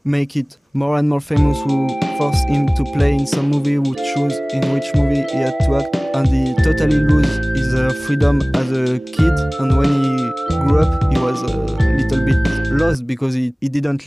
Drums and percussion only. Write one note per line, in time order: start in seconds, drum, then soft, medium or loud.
1.36 kick loud
1.36 closed hi-hat medium
1.56 closed hi-hat soft
1.69 closed hi-hat medium
1.89 closed hi-hat medium
2.02 snare loud
2.02 snare medium
2.02 closed hi-hat medium
2.21 closed hi-hat medium
2.33 kick medium
2.33 closed hi-hat medium
2.54 closed hi-hat soft
2.68 kick loud
2.68 closed hi-hat medium
2.86 closed hi-hat medium
2.99 kick loud
2.99 closed hi-hat medium
3.19 closed hi-hat soft
3.33 snare loud
3.33 snare medium
3.33 closed hi-hat medium
3.53 closed hi-hat soft
3.65 closed hi-hat medium
3.85 closed hi-hat medium
3.98 closed hi-hat medium
4.17 closed hi-hat soft
4.30 closed hi-hat medium
4.50 closed hi-hat soft
4.62 snare loud
4.62 snare medium
4.62 closed hi-hat medium
4.82 closed hi-hat medium
4.94 kick medium
4.94 closed hi-hat medium
5.15 closed hi-hat soft
5.29 closed hi-hat medium
5.46 closed hi-hat medium
5.60 kick loud
5.60 closed hi-hat medium
5.80 closed hi-hat soft
5.93 snare loud
5.93 snare medium
5.93 closed hi-hat medium
6.14 closed hi-hat soft
6.25 kick loud
6.25 closed hi-hat medium
6.46 closed hi-hat medium
6.58 kick loud
6.58 closed hi-hat medium
6.77 closed hi-hat soft
6.91 closed hi-hat medium
7.09 kick loud
7.09 closed hi-hat medium
7.23 snare loud
7.23 closed hi-hat medium
7.43 closed hi-hat soft
7.57 closed hi-hat medium
7.76 closed hi-hat soft
7.89 closed hi-hat medium
8.07 closed hi-hat soft
8.21 kick loud
8.21 closed hi-hat medium
8.40 closed hi-hat soft
8.54 snare loud
8.54 snare medium
8.54 closed hi-hat medium
8.75 closed hi-hat soft
8.87 closed hi-hat medium
9.07 closed hi-hat medium
9.19 kick loud
9.19 closed hi-hat medium
9.38 closed hi-hat soft
9.52 closed hi-hat medium
9.70 kick medium
9.70 closed hi-hat medium
9.84 snare loud
9.84 closed hi-hat medium
10.04 closed hi-hat soft
10.18 closed hi-hat medium
10.37 closed hi-hat soft
10.50 closed hi-hat medium
10.68 kick medium
10.68 closed hi-hat soft
10.82 kick loud
10.82 closed hi-hat medium
11.01 kick medium
11.01 closed hi-hat soft
11.15 snare loud
11.15 snare medium
11.15 closed hi-hat medium
11.35 snare soft
11.35 closed hi-hat soft
11.48 closed hi-hat medium
11.68 closed hi-hat medium
11.80 kick loud
11.80 closed hi-hat medium
11.99 closed hi-hat soft
12.13 closed hi-hat medium
12.31 kick medium
12.31 closed hi-hat medium
12.45 snare loud
12.45 closed hi-hat medium
12.65 closed hi-hat soft
12.79 closed hi-hat medium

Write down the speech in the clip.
make it more and more famous, who forced him to play in some movie, who chose in which movie he had to act, and he totally lose his uh, freedom as a kid. And when he grew up, he was a little bit lost because he, he didn't